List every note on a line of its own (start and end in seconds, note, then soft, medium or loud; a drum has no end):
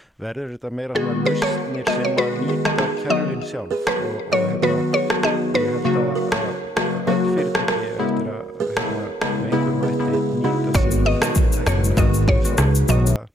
0.95 1.38 D#3 medium
0.95 1.38 G#3 medium
0.95 1.38 B3 medium
0.95 1.39 F#4 loud
0.95 1.10 G#4 medium
1.26 1.39 G#4 medium
1.26 1.39 B4 medium
1.26 1.40 B4 medium
1.42 1.59 D#3 medium
1.42 1.59 G#3 medium
1.42 1.59 B3 medium
1.42 1.59 F#4 medium
1.42 1.54 A#4 medium
1.42 1.53 C#5 medium
1.42 1.55 C#5 medium
1.42 cross-stick loud
1.87 2.06 D#3 medium
1.87 2.06 G#3 medium
1.87 2.06 B3 medium
1.87 2.06 F#4 medium
1.87 2.01 B4 medium
1.87 2.00 D#5 medium
1.87 2.02 D#5 medium
1.87 cross-stick loud
2.05 2.16 C#5 medium
2.17 2.61 D#3 medium
2.17 2.61 G#3 medium
2.17 2.61 B3 medium
2.17 2.61 F#4 loud
2.17 2.31 G#4 medium
2.17 2.31 B4 medium
2.17 2.32 B4 medium
2.48 2.62 G#4 medium
2.48 2.61 B4 medium
2.65 2.81 D#3 medium
2.65 2.81 G#3 medium
2.65 2.81 B3 medium
2.65 2.82 F#4 medium
2.65 2.77 D#5 medium
2.65 cross-stick medium
2.78 3.03 D#4 medium
2.78 3.03 G#4 medium
2.78 cross-stick medium
3.09 3.28 D#3 medium
3.09 3.28 F#3 medium
3.09 3.28 B3 medium
3.09 3.28 F#4 medium
3.09 3.24 D#5 medium
3.71 3.84 G#4 medium
3.71 3.84 B4 medium
3.87 4.04 D#3 medium
3.87 4.04 F#3 medium
3.87 4.04 B3 medium
3.87 4.04 F#4 medium
3.87 3.99 A#4 medium
3.87 4.00 B4 medium
3.87 3.98 C#5 medium
3.87 cross-stick loud
4.31 4.51 D#3 medium
4.31 4.51 F#3 medium
4.31 4.51 B3 medium
4.31 4.51 F#4 medium
4.31 4.46 B4 medium
4.31 4.47 C#5 medium
4.31 4.45 D#5 medium
4.62 5.06 D#3 medium
4.62 5.06 F#3 medium
4.62 5.06 B3 medium
4.62 5.06 F#4 loud
4.62 4.76 F#4 medium
4.62 4.76 B4 medium
4.62 4.77 B4 medium
4.93 5.07 G#4 medium
4.93 5.06 B4 medium
4.93 5.08 C#5 medium
5.09 5.51 D#3 medium
5.09 5.51 F#3 medium
5.09 5.51 B3 medium
5.09 5.51 F#4 medium
5.09 cross-stick medium
5.23 5.37 D#4 medium
5.23 5.37 G#4 medium
5.23 5.38 D#5 medium
5.23 cross-stick medium
5.54 5.82 D#3 medium
5.54 5.83 F#3 medium
5.54 5.83 B3 medium
5.54 5.68 D#4 medium
5.54 5.68 F#4 medium
5.54 5.83 F#4 medium
5.54 5.69 B4 medium
5.84 6.28 C#3 medium
5.84 6.28 F#3 medium
5.84 6.28 A#3 medium
5.84 6.28 F#4 loud
6.15 6.29 F#4 medium
6.15 6.29 A#4 medium
6.32 6.49 C#3 medium
6.32 6.49 F#3 medium
6.32 6.49 A#3 medium
6.32 6.49 F#4 medium
6.32 6.44 A#4 medium
6.32 6.43 C#5 medium
6.32 cross-stick loud
6.76 6.95 C#3 medium
6.76 6.96 F#3 medium
6.76 6.96 A#3 medium
6.76 6.96 F#4 medium
6.76 6.90 B4 medium
6.76 6.90 D#5 medium
6.76 cross-stick loud
7.07 7.51 C#3 medium
7.07 7.51 F#3 medium
7.07 7.51 A#3 medium
7.07 7.51 F#4 loud
7.07 7.21 A#4 medium
7.07 7.20 C#5 medium
7.38 7.52 A#4 medium
7.38 7.51 C#5 medium
7.54 7.71 C#3 medium
7.54 7.71 F#3 medium
7.54 7.71 A#3 medium
7.54 7.71 F#4 medium
7.54 cross-stick medium
7.68 7.93 F#4 medium
7.68 7.93 A#4 medium
7.68 cross-stick medium
7.99 8.18 C#3 medium
7.99 8.18 G#3 medium
7.99 8.18 B3 medium
7.99 8.18 E4 medium
8.60 8.74 G#4 medium
8.60 8.74 B4 medium
8.77 8.93 C#3 medium
8.77 8.94 G#3 medium
8.77 8.94 B3 medium
8.77 8.94 E4 medium
8.77 8.88 A#4 medium
8.77 8.88 C#5 medium
8.77 cross-stick loud
9.21 9.40 C#3 medium
9.21 9.41 G#3 medium
9.21 9.41 B3 medium
9.21 9.41 E4 medium
9.21 9.35 B4 medium
9.21 9.35 D#5 medium
9.21 cross-stick loud
9.52 9.95 C#3 medium
9.52 9.96 G#3 medium
9.52 9.96 B3 medium
9.52 9.96 E4 loud
9.52 9.66 G#4 medium
9.52 9.65 B4 medium
9.83 9.97 G#4 medium
9.83 9.96 B4 medium
9.99 10.41 C#3 medium
9.99 10.41 G#3 medium
9.99 10.41 B3 medium
9.99 10.41 E4 medium
10.13 10.27 E4 medium
10.13 10.27 G#4 medium
10.44 10.72 C#3 medium
10.44 10.72 G#3 medium
10.44 10.72 B3 medium
10.44 10.58 D#4 medium
10.44 10.73 E4 medium
10.44 10.57 F#4 medium
10.74 11.14 G#1 loud
10.74 11.18 D#3 medium
10.74 11.18 G#3 medium
10.74 12.87 G#3 medium
10.74 11.18 B3 medium
10.74 12.87 D#4 medium
10.74 13.16 F#4 medium
10.74 11.18 F#4 loud
10.74 12.87 B4 medium
10.74 10.89 C#5 medium
10.74 kick loud
10.74 shaker medium
10.91 shaker medium
11.05 11.19 G#4 medium
11.05 11.19 B4 medium
11.05 11.20 D#5 medium
11.22 11.38 D#3 medium
11.22 11.38 G#3 medium
11.22 11.39 B3 medium
11.22 11.39 F#4 medium
11.22 11.33 A#4 medium
11.22 11.33 C#5 medium
11.22 11.34 D#5 medium
11.22 cross-stick loud
11.22 shaker medium
11.35 kick medium
11.35 shaker medium
11.52 shaker medium
11.66 11.92 F#1 medium
11.66 11.85 D#3 medium
11.66 11.85 G#3 medium
11.66 11.86 B3 medium
11.66 11.86 F#4 medium
11.66 11.80 B4 medium
11.66 11.81 C#5 medium
11.66 11.80 D#5 medium
11.66 cross-stick loud
11.66 shaker medium
11.84 shaker medium
11.97 12.37 G#1 loud
11.97 12.40 D#3 medium
11.97 12.40 G#3 medium
11.97 12.41 B3 medium
11.97 12.41 F#4 medium
11.97 12.11 G#4 medium
11.97 12.10 B4 medium
11.97 12.12 D#5 medium
11.97 kick loud
11.97 shaker medium
12.14 shaker medium
12.28 12.41 G#4 medium
12.28 12.41 B4 medium
12.28 12.43 C#5 medium
12.28 kick medium
12.44 12.61 D#3 medium
12.44 12.61 G#3 medium
12.44 12.61 B3 medium
12.44 12.61 F#4 medium
12.44 shaker medium
12.58 12.84 C#2 loud
12.58 12.83 D#4 medium
12.58 12.82 G#4 medium
12.58 cross-stick medium
12.58 shaker medium
12.75 shaker medium
12.88 13.14 B1 loud
12.88 13.08 D#3 medium
12.88 13.08 F#3 medium
12.88 13.16 B3 medium
12.88 13.08 B3 medium
12.88 13.16 D#4 medium
12.88 13.08 F#4 medium
12.88 13.04 D#5 medium
12.88 shaker medium
13.07 shaker medium